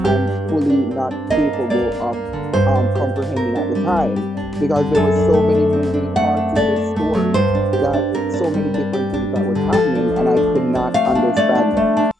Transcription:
\new Staff \with { instrumentName = "Nylon-string guitar" } { \time 3/4 \key g \minor \tempo 4 = 74 << { g'4. ees''8 d''4 | c''4 bes'4. r8 | a'4. fis''8 d''4 | c''4 bes'4. r8 |
a'4. f''8 d''4 | } \\ { g,16 d'16 bes16 d'16 c'16 d'16 bes16 d'16 bes16 d'16 bes16 d16 | g,16 d'16 g'16 d'16 c'16 d'16 g16 d'16 g'16 d'16 g16 d16 | fis,16 d'16 a16 d'16 c'16 d'16 a16 d'16 a16 d'16 a16 fis16 | g,16 d'16 g'16 d'16 c'16 d'16 g16 d'16 g'16 d'16 g16 d16 |
f16 d'16 a16 d'16 c'16 d'16 a16 d'16 a16 d'16 a16 d'16 | } >> }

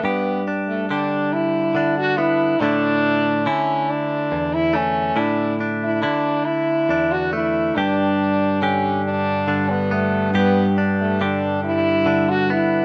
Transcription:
<<
  \new Staff \with { instrumentName = "French horn" } { \time 6/8 \key g \lydian \tempo 4. = 47 b8 r16 a16 d'8 e'8. fis'16 e'8 | d'4 cis'8 d'8. e'16 cis'8 | d'8 r16 e'16 d'8 e'8. fis'16 e'8 | d'4 cis'8 d'8. b16 a8 |
b8 r16 a16 d'8 e'8. fis'16 e'8 | }
  \new Staff \with { instrumentName = "Clean electric guitar" } { \time 6/8 \key g \lydian << { g'8 d'8 g'4 d'8 b8 | <d a d' e'>4 e'4. a8 | e'8 d'8 e'4 d'8 a8 | g'4 g'4 d'8 b8 |
g'8 d'8 g'4 d'8 b8 | } \\ { g,4 d4 d4 | a,4 d4 e,4 | a,4 d4 e,4 | g,4 d4 d4 |
g,4 d4 d4 | } >> }
  \new Staff \with { instrumentName = "Cello" } { \clef bass \time 6/8 \key g \lydian r2. | r2. | r2. | g,2.~ |
g,2. | }
>>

